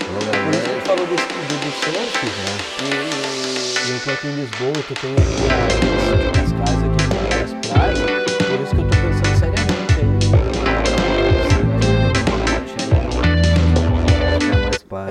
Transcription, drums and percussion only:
0.01 snare medium
0.21 snare medium
0.21 closed hi-hat soft
0.33 snare loud
0.53 snare medium
0.53 closed hi-hat medium
0.65 snare loud
0.85 snare medium
0.98 snare medium
1.18 snare medium
1.18 closed hi-hat medium
1.30 snare medium
1.50 snare medium
1.50 closed hi-hat medium
1.62 snare medium
1.82 snare medium
1.82 closed hi-hat medium
1.95 snare loud
2.14 snare medium
2.14 closed hi-hat medium
2.27 snare loud
2.47 snare medium
2.47 closed hi-hat medium
2.59 snare loud
2.79 snare medium
2.85 closed hi-hat soft
2.92 snare loud
3.12 snare medium
3.12 closed hi-hat medium
3.24 snare loud
3.44 snare medium
3.56 snare loud
3.76 snare medium
3.76 closed hi-hat medium
3.78 closed hi-hat medium
3.85 closed hi-hat soft
4.53 snare medium
4.75 snare medium
4.96 snare loud
5.17 kick loud
5.17 crash loud
5.38 snare soft
5.38 closed hi-hat soft
5.70 closed hi-hat medium
5.82 snare loud
6.14 kick medium
6.34 kick loud
6.34 closed hi-hat medium
6.66 snare soft
6.66 closed hi-hat medium
6.99 closed hi-hat medium
7.11 snare loud
7.31 closed hi-hat medium
7.63 snare soft
7.63 closed hi-hat medium
7.71 snare soft
7.75 kick loud
7.82 snare soft
7.95 closed hi-hat soft
8.28 snare soft
8.28 closed hi-hat medium
8.40 snare loud
8.72 kick medium
8.92 kick loud
8.92 closed hi-hat medium
9.24 closed hi-hat medium
9.37 kick medium
9.57 closed hi-hat medium
9.69 snare loud
9.89 kick loud
9.89 closed hi-hat medium
10.21 closed hi-hat medium
10.33 kick loud
10.54 snare soft
10.54 closed hi-hat soft
10.86 closed hi-hat medium
10.98 snare loud
11.30 kick medium
11.50 kick loud
11.50 closed hi-hat medium
11.82 snare soft
11.82 closed hi-hat medium
12.15 closed hi-hat medium
12.27 snare loud
12.47 closed hi-hat medium
12.79 snare medium
12.79 closed hi-hat medium
12.91 kick loud
13.11 closed hi-hat soft
13.44 snare soft
13.44 closed hi-hat medium
13.56 snare loud
13.76 closed hi-hat soft
13.88 kick medium
14.08 kick loud
14.08 closed hi-hat medium
14.40 closed hi-hat medium
14.53 kick medium
14.73 closed hi-hat medium

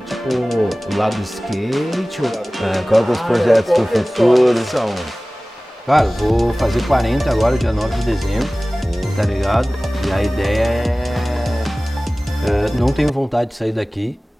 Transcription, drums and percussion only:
0.11 snare medium
0.11 closed hi-hat medium
0.31 kick loud
0.31 snare medium
0.31 closed hi-hat medium
0.51 closed hi-hat medium
0.71 kick medium
0.71 closed hi-hat medium
0.82 closed hi-hat medium
0.92 snare medium
0.92 closed hi-hat medium
1.12 kick loud
1.12 snare medium
1.12 closed hi-hat medium
1.32 closed hi-hat medium
1.53 kick medium
1.53 closed hi-hat medium
1.73 snare medium
1.73 closed hi-hat medium
1.93 kick loud
1.93 snare medium
1.93 closed hi-hat medium
2.13 closed hi-hat medium
2.24 snare medium
2.34 kick medium
2.34 closed hi-hat medium
2.44 closed hi-hat medium
2.54 snare medium
2.54 closed hi-hat medium
2.74 kick loud
2.74 snare medium
2.74 closed hi-hat medium
2.95 snare medium
2.95 closed hi-hat medium
3.15 kick loud
3.15 snare medium
3.15 closed hi-hat medium
3.35 snare medium
3.35 closed hi-hat medium
3.55 kick loud
3.55 snare medium
3.55 closed hi-hat medium
3.76 snare medium
3.76 closed hi-hat medium
3.96 kick medium
3.96 snare medium
3.96 closed hi-hat medium
4.07 closed hi-hat medium
4.16 snare medium
4.16 closed hi-hat medium
4.36 kick loud
4.36 snare medium
4.36 closed hi-hat medium
4.47 snare medium
4.57 snare medium
4.57 closed hi-hat medium
4.67 snare medium
4.77 kick loud
4.77 snare loud
4.77 closed hi-hat medium
4.88 snare medium
4.97 snare loud
4.97 closed hi-hat medium
5.08 snare medium
5.58 high tom medium
5.69 high tom medium
5.78 mid tom medium
5.89 mid tom medium
5.99 kick loud
5.99 closed hi-hat medium
5.99 crash loud
6.19 closed hi-hat medium
6.30 kick loud
6.39 closed hi-hat medium
6.50 cross-stick medium
6.59 closed hi-hat medium
6.70 snare soft
6.80 snare loud
6.80 closed hi-hat medium
7.00 closed hi-hat medium
7.20 closed hi-hat medium
7.31 closed hi-hat medium
7.40 closed hi-hat medium
7.61 kick loud
7.61 closed hi-hat medium
7.81 closed hi-hat medium
7.92 snare soft
8.01 closed hi-hat medium
8.12 cross-stick medium
8.22 closed hi-hat medium
8.42 snare loud
8.42 closed hi-hat medium
8.62 closed hi-hat medium
8.82 kick loud
8.82 closed hi-hat medium
8.93 closed hi-hat medium
9.03 closed hi-hat medium
9.23 kick loud
9.23 closed hi-hat medium
9.43 closed hi-hat medium
9.54 kick loud
9.63 closed hi-hat medium
9.74 cross-stick medium
9.84 closed hi-hat medium
9.94 snare soft
10.04 snare loud
10.04 closed hi-hat medium
10.24 closed hi-hat medium
10.44 closed hi-hat medium
10.55 closed hi-hat medium
10.65 closed hi-hat medium
10.85 kick loud
10.85 closed hi-hat medium
11.05 closed hi-hat medium
11.16 snare soft
11.25 closed hi-hat medium
11.36 cross-stick medium
11.46 closed hi-hat medium
11.66 snare loud
11.66 closed hi-hat medium
11.86 closed hi-hat medium
12.07 kick loud
12.07 closed hi-hat medium
12.17 closed hi-hat medium
12.27 closed hi-hat medium
12.47 kick loud
12.47 closed hi-hat medium
12.68 closed hi-hat medium
12.78 kick loud
12.88 closed hi-hat medium
12.98 cross-stick medium

